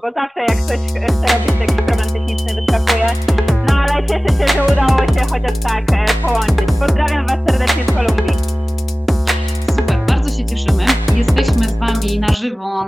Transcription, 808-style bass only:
0, 0, Header, 1, 2, 480
1, 0, Start_track
1, 0, Tempo, 400000
1, 580, Time_signature, 4, 2, 24, 8
1, 14812, End_track
2, 0, Start_track
2, 0, Title_t, "808-style bass"
2, 0, Program_c, 0, 38
2, 580, Note_on_c, 0, 38, 111
2, 1271, Note_off_c, 0, 38, 0
2, 1301, Note_on_c, 0, 38, 109
2, 1761, Note_off_c, 0, 38, 0
2, 1780, Note_on_c, 0, 38, 107
2, 2011, Note_off_c, 0, 38, 0
2, 2021, Note_on_c, 0, 38, 116
2, 2251, Note_off_c, 0, 38, 0
2, 2260, Note_on_c, 0, 38, 106
2, 3182, Note_off_c, 0, 38, 0
2, 3221, Note_on_c, 0, 38, 106
2, 3912, Note_off_c, 0, 38, 0
2, 3941, Note_on_c, 0, 38, 111
2, 4171, Note_off_c, 0, 38, 0
2, 4180, Note_on_c, 0, 45, 104
2, 4410, Note_off_c, 0, 45, 0
2, 4420, Note_on_c, 0, 33, 105
2, 4900, Note_on_c, 0, 37, 106
2, 4918, Note_off_c, 0, 33, 0
2, 5128, Note_off_c, 0, 37, 0
2, 5141, Note_on_c, 0, 33, 107
2, 5601, Note_off_c, 0, 33, 0
2, 5620, Note_on_c, 0, 33, 107
2, 5850, Note_off_c, 0, 33, 0
2, 5861, Note_on_c, 0, 33, 114
2, 6091, Note_off_c, 0, 33, 0
2, 6100, Note_on_c, 0, 33, 101
2, 7022, Note_off_c, 0, 33, 0
2, 7061, Note_on_c, 0, 33, 108
2, 7752, Note_off_c, 0, 33, 0
2, 7781, Note_on_c, 0, 33, 111
2, 8011, Note_off_c, 0, 33, 0
2, 8020, Note_on_c, 0, 33, 106
2, 8251, Note_off_c, 0, 33, 0
2, 8260, Note_on_c, 0, 38, 113
2, 8951, Note_off_c, 0, 38, 0
2, 8981, Note_on_c, 0, 38, 108
2, 9441, Note_off_c, 0, 38, 0
2, 9460, Note_on_c, 0, 38, 105
2, 9690, Note_off_c, 0, 38, 0
2, 9701, Note_on_c, 0, 38, 112
2, 9931, Note_off_c, 0, 38, 0
2, 9940, Note_on_c, 0, 38, 102
2, 10862, Note_off_c, 0, 38, 0
2, 10901, Note_on_c, 0, 38, 108
2, 11592, Note_off_c, 0, 38, 0
2, 11621, Note_on_c, 0, 38, 116
2, 11851, Note_off_c, 0, 38, 0
2, 11860, Note_on_c, 0, 45, 105
2, 12090, Note_off_c, 0, 45, 0
2, 12100, Note_on_c, 0, 33, 107
2, 12580, Note_on_c, 0, 37, 106
2, 12598, Note_off_c, 0, 33, 0
2, 12808, Note_off_c, 0, 37, 0
2, 12821, Note_on_c, 0, 33, 109
2, 13281, Note_off_c, 0, 33, 0
2, 13299, Note_on_c, 0, 33, 104
2, 13530, Note_off_c, 0, 33, 0
2, 13540, Note_on_c, 0, 33, 113
2, 13770, Note_off_c, 0, 33, 0
2, 13779, Note_on_c, 0, 33, 102
2, 14701, Note_off_c, 0, 33, 0
2, 14740, Note_on_c, 0, 33, 106
2, 14812, Note_off_c, 0, 33, 0
2, 14812, End_track
0, 0, End_of_file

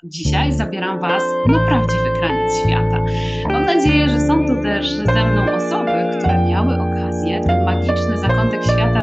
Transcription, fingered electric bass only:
0, 0, Header, 1, 2, 480
1, 0, Start_track
1, 0, Key_signature, -1, "minor"
1, 0, Tempo, 801068
1, 148, Time_signature, 12, 3, 24, 8
1, 5398, End_track
2, 0, Start_track
2, 0, Title_t, "Fingered electric bass"
2, 0, Program_c, 0, 33
2, 149, Note_on_c, 0, 38, 69
2, 369, Note_off_c, 0, 38, 0
2, 870, Note_on_c, 0, 33, 73
2, 1566, Note_off_c, 0, 33, 0
2, 1586, Note_on_c, 0, 33, 81
2, 2067, Note_off_c, 0, 33, 0
2, 2067, Note_on_c, 0, 38, 68
2, 2178, Note_off_c, 0, 38, 0
2, 2310, Note_on_c, 0, 38, 70
2, 3006, Note_off_c, 0, 38, 0
2, 3029, Note_on_c, 0, 34, 74
2, 3250, Note_off_c, 0, 34, 0
2, 3749, Note_on_c, 0, 41, 75
2, 4445, Note_off_c, 0, 41, 0
2, 4467, Note_on_c, 0, 41, 83
2, 4949, Note_on_c, 0, 34, 70
2, 4958, Note_off_c, 0, 41, 0
2, 5059, Note_off_c, 0, 34, 0
2, 5188, Note_on_c, 0, 34, 71
2, 5398, Note_off_c, 0, 34, 0
2, 5398, End_track
0, 0, End_of_file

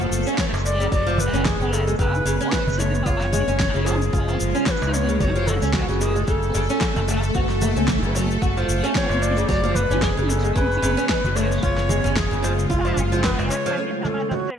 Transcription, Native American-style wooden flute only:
0, 0, Header, 1, 2, 480
1, 0, Start_track
1, 0, Key_signature, 3, "minor"
1, 0, Tempo, 535714
1, 823, Time_signature, 4, 2, 24, 8
1, 12996, End_track
2, 0, Start_track
2, 0, Title_t, "Native American-style wooden flute"
2, 0, Program_c, 0, 77
2, 348, Note_on_c, 0, 73, 97
2, 402, Note_off_c, 0, 73, 0
2, 585, Note_on_c, 0, 74, 104
2, 807, Note_off_c, 0, 74, 0
2, 820, Note_on_c, 0, 74, 109
2, 1069, Note_on_c, 0, 71, 102
2, 1082, Note_off_c, 0, 74, 0
2, 1303, Note_on_c, 0, 68, 90
2, 1316, Note_off_c, 0, 71, 0
2, 1534, Note_on_c, 0, 69, 93
2, 1547, Note_off_c, 0, 68, 0
2, 1775, Note_off_c, 0, 69, 0
2, 1780, Note_on_c, 0, 71, 103
2, 2228, Note_off_c, 0, 71, 0
2, 2259, Note_on_c, 0, 71, 93
2, 2497, Note_on_c, 0, 73, 85
2, 2510, Note_off_c, 0, 71, 0
2, 2732, Note_off_c, 0, 73, 0
2, 2737, Note_on_c, 0, 74, 100
2, 2774, Note_on_c, 0, 73, 109
2, 2783, Note_off_c, 0, 74, 0
2, 3450, Note_on_c, 0, 68, 85
2, 3464, Note_off_c, 0, 73, 0
2, 3935, Note_off_c, 0, 68, 0
2, 4181, Note_on_c, 0, 73, 96
2, 4221, Note_on_c, 0, 71, 104
2, 4230, Note_off_c, 0, 73, 0
2, 4414, Note_on_c, 0, 73, 98
2, 4428, Note_off_c, 0, 71, 0
2, 4659, Note_off_c, 0, 73, 0
2, 4667, Note_on_c, 0, 74, 95
2, 4704, Note_on_c, 0, 73, 103
2, 4713, Note_off_c, 0, 74, 0
2, 4901, Note_on_c, 0, 69, 96
2, 4914, Note_off_c, 0, 73, 0
2, 5141, Note_on_c, 0, 66, 84
2, 5155, Note_off_c, 0, 69, 0
2, 5395, Note_on_c, 0, 68, 88
2, 5408, Note_off_c, 0, 66, 0
2, 5624, Note_off_c, 0, 68, 0
2, 5629, Note_on_c, 0, 69, 88
2, 6310, Note_off_c, 0, 69, 0
2, 8027, Note_on_c, 0, 73, 105
2, 8265, Note_on_c, 0, 74, 104
2, 8278, Note_off_c, 0, 73, 0
2, 8499, Note_off_c, 0, 74, 0
2, 8504, Note_on_c, 0, 74, 118
2, 8738, Note_on_c, 0, 71, 102
2, 8752, Note_off_c, 0, 74, 0
2, 8983, Note_on_c, 0, 68, 91
2, 8996, Note_off_c, 0, 71, 0
2, 9215, Note_on_c, 0, 69, 95
2, 9228, Note_off_c, 0, 68, 0
2, 9453, Note_off_c, 0, 69, 0
2, 9458, Note_on_c, 0, 71, 107
2, 9907, Note_off_c, 0, 71, 0
2, 9943, Note_on_c, 0, 71, 100
2, 10176, Note_on_c, 0, 74, 85
2, 10190, Note_off_c, 0, 71, 0
2, 10210, Note_on_c, 0, 73, 93
2, 10219, Note_off_c, 0, 74, 0
2, 10410, Note_off_c, 0, 73, 0
2, 10416, Note_on_c, 0, 73, 102
2, 10898, Note_on_c, 0, 68, 91
2, 10912, Note_off_c, 0, 73, 0
2, 11371, Note_off_c, 0, 68, 0
2, 11376, Note_on_c, 0, 65, 77
2, 11826, Note_off_c, 0, 65, 0
2, 11859, Note_on_c, 0, 71, 101
2, 11914, Note_off_c, 0, 71, 0
2, 12092, Note_on_c, 0, 73, 100
2, 12320, Note_off_c, 0, 73, 0
2, 12339, Note_on_c, 0, 73, 92
2, 12394, Note_off_c, 0, 73, 0
2, 12575, Note_on_c, 0, 69, 82
2, 12802, Note_off_c, 0, 69, 0
2, 12820, Note_on_c, 0, 66, 73
2, 12996, Note_off_c, 0, 66, 0
2, 12996, End_track
0, 0, End_of_file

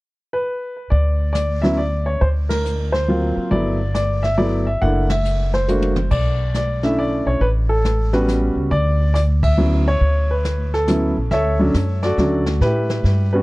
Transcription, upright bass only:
0, 0, Header, 1, 3, 480
1, 0, Start_track
1, 0, Key_signature, 2, "major"
1, 0, Tempo, 433213
1, 1019, Time_signature, 3, 2, 24, 8
1, 14873, End_track
2, 0, Start_track
2, 0, Title_t, "Upright bass"
2, 0, Program_c, 0, 32
2, 1017, Note_on_c, 0, 38, 80
2, 2412, Note_off_c, 0, 38, 0
2, 2451, Note_on_c, 0, 38, 77
2, 3684, Note_off_c, 0, 38, 0
2, 3893, Note_on_c, 0, 31, 82
2, 5290, Note_off_c, 0, 31, 0
2, 5337, Note_on_c, 0, 30, 78
2, 6732, Note_off_c, 0, 30, 0
2, 6772, Note_on_c, 0, 35, 80
2, 8004, Note_off_c, 0, 35, 0
2, 8046, Note_on_c, 0, 35, 65
2, 8199, Note_off_c, 0, 35, 0
2, 8206, Note_on_c, 0, 33, 78
2, 9441, Note_off_c, 0, 33, 0
2, 9476, Note_on_c, 0, 37, 60
2, 9637, Note_off_c, 0, 37, 0
2, 9653, Note_on_c, 0, 38, 85
2, 11050, Note_off_c, 0, 38, 0
2, 11090, Note_on_c, 0, 38, 83
2, 12323, Note_off_c, 0, 38, 0
2, 12367, Note_on_c, 0, 34, 61
2, 12523, Note_off_c, 0, 34, 0
2, 12530, Note_on_c, 0, 38, 80
2, 12998, Note_off_c, 0, 38, 0
2, 13014, Note_on_c, 0, 42, 87
2, 13481, Note_off_c, 0, 42, 0
2, 13489, Note_on_c, 0, 38, 84
2, 13958, Note_off_c, 0, 38, 0
2, 13971, Note_on_c, 0, 45, 80
2, 14439, Note_off_c, 0, 45, 0
2, 14450, Note_on_c, 0, 43, 91
2, 14873, Note_off_c, 0, 43, 0
2, 14873, End_track
3, 0, Start_track
3, 0, Title_t, "Muted upright bass strokes"
3, 3731, Note_on_c, 9, 29, 35
3, 3842, Note_off_c, 9, 29, 0
3, 14873, End_track
0, 0, End_of_file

